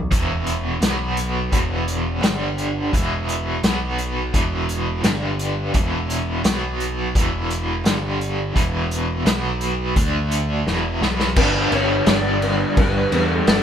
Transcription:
0.11 E1 E2 B2 E3, kick, closed hi-hat
0.47 closed hi-hat
0.81 B1 B2 F#3 B3, snare, closed hi-hat
1.17 closed hi-hat
1.52 E1 E2 B2 E3, kick, closed hi-hat
1.88 closed hi-hat
2.22 G1 G2 D3 G3, snare, closed hi-hat
2.58 closed hi-hat
2.92 E1 E2 B2 E3, kick, closed hi-hat
3.29 closed hi-hat
3.63 B1 B2 F#3 B3, snare, closed hi-hat
3.98 closed hi-hat
4.33 E1 E2 B2 E3, kick, closed hi-hat
4.69 closed hi-hat
5.04 G1 G2 D3 G3, snare, closed hi-hat
5.39 closed hi-hat
5.74 E1 E2 B2 E3, kick, closed hi-hat
6.10 closed hi-hat
6.44 B1 B2 F#3 B3, snare, closed hi-hat
6.80 closed hi-hat
7.15 E1 E2 B2 E3, kick, closed hi-hat
7.50 closed hi-hat
7.85 G1 G2 D3 G3, snare, closed hi-hat
8.21 closed hi-hat
8.55 E1 E2 B2 E3, kick, closed hi-hat
8.91 closed hi-hat
9.25 B1 B2 F#3 B3, snare, closed hi-hat
9.61 closed hi-hat
9.96 D2 D3 A3 D4, kick, closed hi-hat
10.31 closed hi-hat
10.66 E1 E2 B2 E3, snare
11.01 B1 B2 F#3 B3, snare
11.20 snare
11.36 G1 G2 D3 G3 B3 D4 G4 B4, kick, crash
11.72 G1 D4 G4 B4 C#5, crash
12.06 G1 D4 G4 B4 D5, snare, crash
12.42 D4 G4 B4, crash
12.77 G1 D4 G4 B4, kick, crash
13.11 E2 G2 D3 G3 B3 D4 G4 B4, crash
13.32 A4
13.47 G1 G2 D3 G3 B3 D4 G4 A4 B4, snare, crash

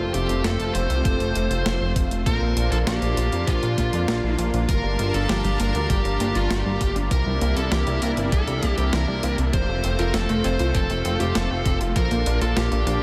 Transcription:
Already playing: F3 A3 C4 F4 A4
0.00 F1
0.14 F1 G4, closed hi-hat
0.29 F1, closed hi-hat
0.44 F1 A4, snare, closed hi-hat
0.60 F1, closed hi-hat
0.74 F1 C5, closed hi-hat
0.90 C2, closed hi-hat
1.05 F1, kick, closed hi-hat
1.20 F1, closed hi-hat
1.35 F1 F3 A3 C4 F4 A4, closed hi-hat
1.51 F1, closed hi-hat
1.66 F1, snare, closed hi-hat
1.81 F1
1.96 kick, closed hi-hat
2.11 F1, closed hi-hat
2.26 A#1 A#2 F3 A#3 D4 F4 A#4 C5, kick, closed hi-hat
2.41 A#1
2.57 A#1, closed hi-hat
2.72 A#1 A4, closed hi-hat
2.87 A#1 G4, snare, closed hi-hat
3.02 A#1, closed hi-hat
3.17 A#1, closed hi-hat
3.32 F2, closed hi-hat
3.47 A#1 F4, kick, closed hi-hat
3.63 A#2, closed hi-hat
3.78 A#1, kick, snare, closed hi-hat
3.93 F2, closed hi-hat
4.08 A#1, snare, closed hi-hat
4.23 A#1
4.38 A#1 G2 F3 A#3 D4 F4 A#4, closed hi-hat
4.54 A#1, closed hi-hat
4.69 G1 F3 G3 D4 A#4 A5, kick, closed hi-hat
4.84 G1 G3
4.99 G1 A#3, closed hi-hat
5.14 G1 D4 A4, closed hi-hat
5.29 G1 F3 G4, snare, closed hi-hat
5.44 G1 G3, closed hi-hat
5.60 G1 A#3 A#4, closed hi-hat
5.75 D2 D4, closed hi-hat
5.90 G1 F3 G4, kick, closed hi-hat
6.05 G1 G3, closed hi-hat
6.20 G1 A#3, closed hi-hat
6.35 G1 D4 F4, closed hi-hat
6.51 G1 F3 G4, snare, closed hi-hat
6.66 G1 G3
6.81 G1 A#3, kick, closed hi-hat
6.96 G1 D4, closed hi-hat
7.11 C2 C3 E3 A#3 D4 E4 A#4, kick, closed hi-hat
7.26 C2 G3
7.41 C2 A#3, closed hi-hat
7.56 C2 C4 A4, closed hi-hat
7.72 C2 E3 G4, snare, closed hi-hat
7.87 C2 G3, closed hi-hat
8.02 C2 A#3 A#4, closed hi-hat
8.17 G1 C4, closed hi-hat
8.32 C2 E3 A4, kick, closed hi-hat
8.47 C2 G3, closed hi-hat
8.63 C2 A#3, kick, snare, closed hi-hat
8.78 C2 C4 G4, closed hi-hat
8.93 C2 E3 A#4, snare, closed hi-hat
9.08 C2 G3
9.23 C2 A#3, closed hi-hat
9.38 C2 C4, closed hi-hat
9.53 F1 F3 A3 C4 F4 C5, kick, closed hi-hat
9.69 F1 A3
9.84 F1 C4, closed hi-hat
9.99 F1 F4 A#4, closed hi-hat
10.14 F1 F3 A4, snare, closed hi-hat
10.29 F1 A3, closed hi-hat
10.44 F1 C4 C5, closed hi-hat
10.59 C2 F4, closed hi-hat
10.75 F1 F3 A4, kick, closed hi-hat
10.90 F1 A3, closed hi-hat
11.05 F1 C4, closed hi-hat
11.20 F1 F4 G4, closed hi-hat
11.35 F1 F3 A4, snare, closed hi-hat
11.51 F1 A3
11.66 F1 C4, kick, closed hi-hat
11.81 F1 F4, closed hi-hat
11.96 A#1 F3 A#3 D4 A#4, kick, closed hi-hat
12.11 A#1 A#3, closed hi-hat
12.26 A#1 D4, closed hi-hat
12.41 A#1 F4 A4, closed hi-hat
12.56 A#1 F3 G4, snare, closed hi-hat
12.72 A#1 A#3, closed hi-hat
12.87 A#1 D4, closed hi-hat

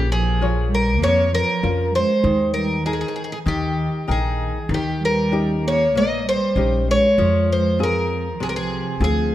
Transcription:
Already playing: A#1 A#3 G4
0.11 F3 G#4
0.41 F4 A#4 C#5
0.70 G3
0.75 A#4
1.01 F2 F3 A#3 C#5
1.32 F3 A#4
1.63 F2 C#4 F4 A#4
1.95 G#3 C5
2.24 D#2 D#3
2.54 G3 A#4
2.84 D#3 D#4 G#4 A#4
2.93 G#4
3.01 G#4
3.08 G#4
3.16 G#4
3.24 G#4
3.32 G#4
3.46 D#2 D#3 G4
4.07 A#1 D#3 D#4 G#4 A#4 G5
4.69 D#2 D#3
4.74 G4
5.02 G3 A#4
5.31 C#4 D#4 G4
5.66 A#3 C#5
5.95 A#1 A#3 D#5
6.26 G3 C5
6.56 A#1 C#4 D#4 G4
6.88 G#3 C#5
7.18 F2 F3
7.53 G#3 C5
7.79 C4 F4 G#4
7.83 F3 A#4
8.39 C2 C3 G#4
8.44 F3
8.49 G3 A#4
8.55 F3 G#4
9.00 D2 F3 C4 F4 G#4

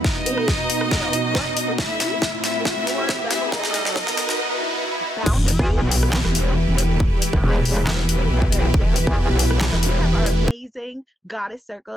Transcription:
Already playing: B3, riser
0.04 B2 D#4 F#4 D#5, kick, snare
0.26 closed hi-hat
0.38 cross-stick
0.48 kick, snare
0.70 closed hi-hat
0.81 cross-stick
0.91 kick, snare
1.13 closed hi-hat
1.35 kick, snare
1.57 closed hi-hat
1.78 A2 A3 C4 E4 E5, kick, snare
2.00 snare, closed hi-hat
2.22 kick, snare
2.44 E4 E5, snare, closed hi-hat
2.65 E4 E5, kick, snare
2.87 snare, closed hi-hat
3.09 kick, snare
3.31 E4 E5, snare, closed hi-hat
3.52 B2 B3 D#4 F#4 D#5, kick, snare
3.64 snare
3.74 snare, closed hi-hat
3.85 snare
3.96 D#4 D#5, kick, snare
4.07 snare
4.17 snare, closed hi-hat
4.29 snare
4.39 swell
5.26 E1 E3 E4 G4 B4, kick, crash, sub drop
5.48 closed hi-hat
5.59 E2, kick, cross-stick
5.81 B1
5.91 open hi-hat
6.03 cross-stick
6.13 snare, clap
6.25 E1, cross-stick
6.35 closed hi-hat
6.68 E1
6.78 closed hi-hat
7.00 kick
7.22 closed hi-hat
7.33 E1, kick, cross-stick
7.44 E1
7.65 open hi-hat
7.77 cross-stick
7.87 E1, snare, clap
8.09 closed hi-hat
8.31 B1
8.42 kick
8.52 B1, closed hi-hat
8.74 E1, kick
8.96 closed hi-hat
9.07 E2, kick, cross-stick
9.29 B1
9.39 open hi-hat
9.51 cross-stick
9.61 snare, clap
9.72 E1, cross-stick
9.83 closed hi-hat
10.16 E1
10.26 closed hi-hat

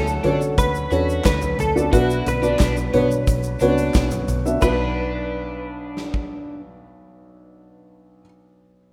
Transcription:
Already playing: D2 D3 A3 C#4 D4 F#4 A4 C#5 F#5
0.07 shaker
0.24 D3 C#4 D4 F#4 A4 C#5, closed hi-hat, floor tom
0.42 shaker
0.58 D2 B4, kick, closed hi-hat, shaker
0.75 shaker
0.91 E2 C#4 D4 F#4 A4 C#5, closed hi-hat, shaker
1.09 shaker
1.24 D2 B4, kick, snare, clap, closed hi-hat, shaker
1.42 floor tom, shaker
1.59 D2 A4, closed hi-hat, floor tom, shaker
1.75 C#4 D4 F#4 A4 D5, shaker
1.92 B1 B2 B3 D4 E4 F#4 B4 D5, kick, closed hi-hat, shaker
2.10 shaker
2.26 B1 B4, closed hi-hat, floor tom, shaker
2.42 B3 D4 F#4 B4 D5, shaker
2.59 B1, kick, snare, clap, closed hi-hat, shaker
2.77 shaker
2.93 B2 B3 D4 F#4 B4 C#5, closed hi-hat, floor tom
3.11 shaker
3.27 B1, kick, closed hi-hat, shaker
3.43 shaker
3.60 C#2 B3 C#4 D4 F#4 B4 C#5, closed hi-hat, shaker
3.68 D4
3.78 closed hi-hat, shaker
3.94 B1, kick, snare, clap, closed hi-hat, shaker
4.11 closed hi-hat, floor tom, shaker
4.28 B1, closed hi-hat, floor tom, shaker
4.46 B3 D4 F#4 B4 E5, shaker
4.60 B1 B3 D4 F#4 B4, kick, crash, shaker
5.97 snare
6.14 kick

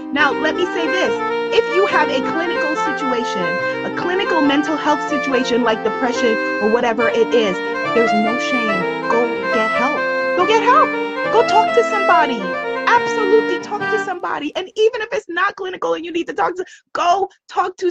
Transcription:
Already playing: G3 C4 D#4 G4
0.17 C3 G3 C4 D#4 G4 C5
0.31 A#4
0.53 A4
0.59 G3 C4 D#4 G4
0.65 G4
0.72 A#4
0.82 G3 C4 D#4 G4 C5
0.87 C5
1.03 A#2 D3 F3 A#3 D4 A#4
1.07 A#4
1.14 A4
1.19 A4
1.26 A#4
1.45 F3 A#3 D4 A#4
1.50 A#4
1.67 D5
1.71 D5
1.88 C3 G3 C4 D#4 G4 C5
1.99 A#4
2.23 A4
2.30 G3 C4 D#4 G4
2.40 A#4 C5
2.45 A#4
2.53 G3 C4 D#4 G4 C5
2.73 F3 C4 F4 A4
2.85 G4
2.96 A4
3.15 F3 C4 F4 A4
3.20 A4
3.38 F3 C4 F4 A4 C5
3.43 C5
3.58 C3 G3 C4 D#4 G4 C5
3.69 A#4
3.90 A4
4.01 G3 C4 D#4 G4
4.14 A#4
4.24 C5
4.43 D3 F3 D4 F4 A4
4.52 G4 A4
4.65 A4
4.71 A#4
4.76 A4
4.84 F3 D4 F4 A4
5.07 F3 D4 F4 A4 D5
5.27 F3 C4 F4 A4 C5
5.32 C5
5.39 A#4
5.60 A4
5.70 F3 C4 F4 G4 A4
5.84 A4
5.93 F3 C4 F4 A4
6.04 A#4
6.12 C3 G3 C4 D#4 G4 C5
6.56 F#3 C4 D4 A4
6.78 F#3 C4 D4 A4
6.99 G2 D3 G3 A#3 D4 A#4 D5
7.10 A#4
7.30 C5
7.40 G3 A#3 D5
7.44 D4 A#4
7.52 A#4
7.65 G3 A#3 D4 A#4
7.73 C5
7.81 D3 F3 D4 D5 E5
7.86 E4 A4
7.95 E5
8.07 F5
8.26 F3 D4 E4 A4 D5
8.50 F3 D4 E4 A4 D5
8.68 E3 G3 C4 E5
8.72 E4 A4
8.81 A#4
9.02 C5
9.11 G3 C4 E4 A4 D5
9.23 A#4
9.35 G3 C4 E4 A4
9.43 C5
9.53 F3 C4 F4 A4 E5
9.75 D5
9.97 F3 C4 F4 A4 C5
10.19 F3 C4 F4 A4
10.38 G2 D3 G3 D4 G4 A4 D5
10.51 A#4
10.73 C5
10.81 G3 D4 G4 A4 D5
10.93 A#4
11.03 G3 D4 G4 A4
11.16 C5
11.23 A2 E3 A3 C4 E4 A4 D5
11.36 E5
11.47 F5
11.66 A3 C4 E4 A4 E5
11.89 E5
12.09 F3 C4 F4 F5
12.21 A#4
12.40 C5 D5
12.52 F3 C4 F4 D5
12.63 A#4
12.75 C5
12.85 C5
12.94 G2 D3 G3 A#3 D4 A#4
13.36 G3 A#3 D4 A#4
13.59 G3 A#3 D4 A#4
13.79 G2 D3 G3 A#3 D4 G4

